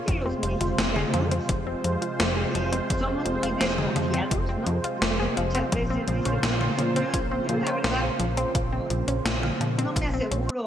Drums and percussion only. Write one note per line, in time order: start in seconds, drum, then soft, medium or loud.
0.08 kick loud
0.08 closed hi-hat medium
0.43 closed hi-hat medium
0.61 closed hi-hat medium
0.61 mid tom medium
0.78 snare loud
0.78 closed hi-hat medium
0.96 mid tom medium
1.14 closed hi-hat medium
1.14 mid tom medium
1.31 closed hi-hat medium
1.49 kick loud
1.49 closed hi-hat medium
1.84 closed hi-hat medium
2.02 closed hi-hat medium
2.20 snare loud
2.20 closed hi-hat medium
2.55 closed hi-hat medium
2.73 closed hi-hat medium
2.90 kick loud
2.90 closed hi-hat medium
3.26 closed hi-hat medium
3.43 closed hi-hat medium
3.61 snare loud
3.61 closed hi-hat medium
3.78 mid tom loud
3.96 closed hi-hat medium
3.96 mid tom medium
4.14 closed hi-hat medium
4.31 kick loud
4.31 closed hi-hat medium
4.67 closed hi-hat medium
4.84 closed hi-hat medium
5.02 snare loud
5.02 closed hi-hat medium
5.37 closed hi-hat medium
5.55 closed hi-hat medium
5.72 kick loud
5.72 closed hi-hat medium
6.08 closed hi-hat medium
6.25 closed hi-hat medium
6.25 mid tom medium
6.43 snare loud
6.43 closed hi-hat medium
6.61 mid tom loud
6.79 closed hi-hat medium
6.79 mid tom medium
6.96 closed hi-hat medium
7.14 kick loud
7.14 closed hi-hat medium
7.49 closed hi-hat medium
7.67 closed hi-hat medium
7.84 snare loud
7.84 closed hi-hat medium
8.20 closed hi-hat medium
8.37 closed hi-hat medium
8.55 kick loud
8.55 closed hi-hat medium
8.90 closed hi-hat medium
9.08 closed hi-hat medium
9.26 snare loud
9.26 closed hi-hat medium
9.43 mid tom medium
9.61 closed hi-hat medium
9.61 mid tom medium
9.79 closed hi-hat medium
9.96 kick loud
9.96 closed hi-hat medium
10.32 closed hi-hat medium